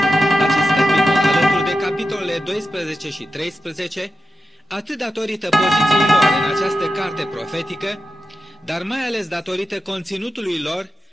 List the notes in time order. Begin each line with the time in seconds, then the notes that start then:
0.03 G4
0.13 G4
0.21 G4
0.30 G4
0.40 G4
0.50 G4
0.58 G4
0.69 G4
0.79 G4
0.89 G4
0.98 G4
1.06 G4
1.15 G4
1.24 G4
1.33 G4
1.42 G4
5.53 G#4
5.63 G#4
5.71 G#4
5.80 G#4
5.91 G#4
6.00 G#4
6.09 G#4
6.22 G4